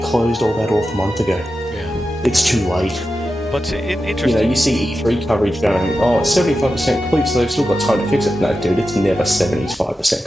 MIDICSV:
0, 0, Header, 1, 6, 480
1, 0, Start_track
1, 0, Key_signature, -6, "minor"
1, 0, Tempo, 970874
1, 887, Time_signature, 4, 2, 24, 8
1, 4245, Tempo, 1140684
1, 4733, End_track
2, 0, Start_track
2, 0, Title_t, "Violin section"
2, 0, Program_c, 0, 48
2, 0, Note_on_c, 0, 80, 57
2, 168, Note_off_c, 0, 80, 0
2, 174, Note_on_c, 0, 82, 60
2, 407, Note_on_c, 0, 83, 60
2, 412, Note_off_c, 0, 82, 0
2, 646, Note_off_c, 0, 83, 0
2, 653, Note_on_c, 0, 82, 60
2, 889, Note_off_c, 0, 82, 0
2, 893, Note_on_c, 0, 80, 60
2, 1130, Note_off_c, 0, 80, 0
2, 1134, Note_on_c, 0, 78, 58
2, 1366, Note_off_c, 0, 78, 0
2, 1373, Note_on_c, 0, 77, 58
2, 1612, Note_off_c, 0, 77, 0
2, 1612, Note_on_c, 0, 75, 57
2, 1850, Note_off_c, 0, 75, 0
2, 1850, Note_on_c, 0, 74, 61
2, 2563, Note_off_c, 0, 74, 0
2, 2805, Note_on_c, 0, 82, 75
2, 3030, Note_off_c, 0, 82, 0
2, 3043, Note_on_c, 0, 80, 72
2, 3284, Note_off_c, 0, 80, 0
2, 3289, Note_on_c, 0, 78, 73
2, 3753, Note_on_c, 0, 82, 77
2, 3760, Note_off_c, 0, 78, 0
2, 3989, Note_off_c, 0, 82, 0
2, 3997, Note_on_c, 0, 80, 59
2, 4239, Note_on_c, 0, 77, 66
2, 4246, Note_off_c, 0, 80, 0
2, 4477, Note_off_c, 0, 77, 0
2, 4480, Note_on_c, 0, 78, 52
2, 4726, Note_off_c, 0, 78, 0
2, 4733, End_track
3, 0, Start_track
3, 0, Title_t, "Viola section"
3, 0, Program_c, 1, 48
3, 0, Note_on_c, 1, 68, 48
3, 168, Note_off_c, 1, 68, 0
3, 172, Note_on_c, 1, 70, 50
3, 406, Note_off_c, 1, 70, 0
3, 408, Note_on_c, 1, 71, 53
3, 646, Note_on_c, 1, 70, 47
3, 647, Note_off_c, 1, 71, 0
3, 883, Note_on_c, 1, 68, 54
3, 886, Note_off_c, 1, 70, 0
3, 1120, Note_off_c, 1, 68, 0
3, 1127, Note_on_c, 1, 66, 51
3, 1365, Note_on_c, 1, 65, 54
3, 1368, Note_off_c, 1, 66, 0
3, 1606, Note_on_c, 1, 63, 48
3, 1608, Note_off_c, 1, 65, 0
3, 1845, Note_on_c, 1, 62, 49
3, 1847, Note_off_c, 1, 63, 0
3, 2561, Note_off_c, 1, 62, 0
3, 2800, Note_on_c, 1, 70, 59
3, 3027, Note_off_c, 1, 70, 0
3, 3045, Note_on_c, 1, 68, 57
3, 3285, Note_off_c, 1, 68, 0
3, 3285, Note_on_c, 1, 66, 59
3, 3752, Note_on_c, 1, 70, 62
3, 3758, Note_off_c, 1, 66, 0
3, 3992, Note_on_c, 1, 68, 49
3, 3994, Note_off_c, 1, 70, 0
3, 4239, Note_on_c, 1, 65, 55
3, 4243, Note_off_c, 1, 68, 0
3, 4472, Note_off_c, 1, 65, 0
3, 4474, Note_on_c, 1, 66, 42
3, 4723, Note_off_c, 1, 66, 0
3, 4733, End_track
4, 0, Start_track
4, 0, Title_t, "Violin section"
4, 0, Program_c, 2, 48
4, 0, Note_on_c, 2, 66, 34
4, 49, Note_on_c, 2, 58, 34
4, 166, Note_off_c, 2, 58, 0
4, 172, Note_on_c, 2, 58, 38
4, 287, Note_off_c, 2, 58, 0
4, 293, Note_on_c, 2, 58, 37
4, 411, Note_off_c, 2, 58, 0
4, 417, Note_on_c, 2, 58, 41
4, 527, Note_off_c, 2, 58, 0
4, 533, Note_on_c, 2, 58, 36
4, 648, Note_off_c, 2, 58, 0
4, 654, Note_on_c, 2, 58, 36
4, 770, Note_off_c, 2, 58, 0
4, 776, Note_on_c, 2, 58, 36
4, 864, Note_off_c, 2, 66, 0
4, 890, Note_on_c, 2, 56, 42
4, 891, Note_off_c, 2, 58, 0
4, 894, Note_on_c, 2, 68, 43
4, 1000, Note_off_c, 2, 56, 0
4, 1016, Note_on_c, 2, 58, 38
4, 1131, Note_off_c, 2, 58, 0
4, 1133, Note_on_c, 2, 56, 41
4, 1250, Note_off_c, 2, 56, 0
4, 1254, Note_on_c, 2, 58, 40
4, 1371, Note_off_c, 2, 58, 0
4, 1378, Note_on_c, 2, 56, 43
4, 1494, Note_off_c, 2, 56, 0
4, 1500, Note_on_c, 2, 58, 39
4, 1615, Note_off_c, 2, 58, 0
4, 1618, Note_on_c, 2, 56, 43
4, 1734, Note_off_c, 2, 56, 0
4, 1741, Note_on_c, 2, 58, 43
4, 1854, Note_off_c, 2, 58, 0
4, 1856, Note_on_c, 2, 56, 45
4, 1963, Note_off_c, 2, 56, 0
4, 1976, Note_on_c, 2, 58, 42
4, 2089, Note_off_c, 2, 58, 0
4, 2097, Note_on_c, 2, 56, 44
4, 2209, Note_off_c, 2, 56, 0
4, 2215, Note_on_c, 2, 58, 48
4, 2327, Note_off_c, 2, 58, 0
4, 2331, Note_on_c, 2, 56, 49
4, 2446, Note_off_c, 2, 56, 0
4, 2452, Note_on_c, 2, 58, 44
4, 2568, Note_off_c, 2, 58, 0
4, 2574, Note_on_c, 2, 56, 42
4, 2690, Note_off_c, 2, 56, 0
4, 2695, Note_on_c, 2, 58, 46
4, 2789, Note_off_c, 2, 68, 0
4, 2806, Note_off_c, 2, 58, 0
4, 2812, Note_on_c, 2, 58, 50
4, 2813, Note_on_c, 2, 66, 50
4, 2921, Note_off_c, 2, 58, 0
4, 2928, Note_on_c, 2, 58, 43
4, 3037, Note_off_c, 2, 58, 0
4, 3043, Note_on_c, 2, 58, 49
4, 3161, Note_off_c, 2, 58, 0
4, 3167, Note_on_c, 2, 58, 45
4, 3281, Note_off_c, 2, 58, 0
4, 3286, Note_on_c, 2, 58, 51
4, 3396, Note_off_c, 2, 58, 0
4, 3402, Note_on_c, 2, 58, 43
4, 3519, Note_off_c, 2, 58, 0
4, 3525, Note_on_c, 2, 58, 44
4, 3630, Note_off_c, 2, 58, 0
4, 3636, Note_on_c, 2, 58, 42
4, 3756, Note_off_c, 2, 58, 0
4, 3760, Note_on_c, 2, 56, 45
4, 3870, Note_off_c, 2, 56, 0
4, 3872, Note_on_c, 2, 59, 39
4, 3994, Note_off_c, 2, 59, 0
4, 3995, Note_on_c, 2, 56, 46
4, 4118, Note_off_c, 2, 56, 0
4, 4118, Note_on_c, 2, 59, 40
4, 4245, Note_off_c, 2, 59, 0
4, 4247, Note_on_c, 2, 56, 41
4, 4357, Note_on_c, 2, 59, 38
4, 4360, Note_off_c, 2, 56, 0
4, 4478, Note_on_c, 2, 56, 40
4, 4479, Note_off_c, 2, 59, 0
4, 4601, Note_on_c, 2, 59, 36
4, 4603, Note_off_c, 2, 56, 0
4, 4725, Note_off_c, 2, 59, 0
4, 4733, Note_off_c, 2, 66, 0
4, 4733, End_track
5, 0, Start_track
5, 0, Title_t, "Cello section"
5, 0, Program_c, 3, 48
5, 0, Note_on_c, 3, 39, 37
5, 867, Note_off_c, 3, 39, 0
5, 883, Note_on_c, 3, 39, 43
5, 3737, Note_off_c, 3, 39, 0
5, 3756, Note_on_c, 3, 44, 52
5, 4708, Note_off_c, 3, 44, 0
5, 4733, End_track
6, 0, Start_track
6, 0, Title_t, "Double bass section"
6, 0, Program_c, 4, 48
6, 0, Note_on_c, 4, 39, 39
6, 866, Note_off_c, 4, 39, 0
6, 881, Note_on_c, 4, 39, 46
6, 3736, Note_off_c, 4, 39, 0
6, 3752, Note_on_c, 4, 32, 52
6, 4706, Note_off_c, 4, 32, 0
6, 4733, End_track
0, 0, End_of_file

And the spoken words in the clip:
closed all that off a month ago. Yeah. It's too late. But i- i- You know, you see E3 coverage going, oh, it's 75% complete, so they've still got time to fix it. No, dude, it's never 75%